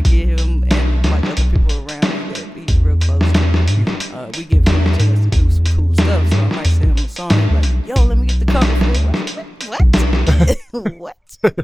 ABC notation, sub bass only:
X:1
M:4/4
L:1/16
Q:"Swing 16ths" 1/4=91
K:Emix
V:1 name="Sub bass" clef=bass
B,,,6 D,, z B,,, z6 z | E,,6 G,, z4 E,,3 G,,2 | E,,6 G,, z E,, z3 G,, D,, B,,, z | B,,,6 D,, z4 B,,,3 D,,2 |]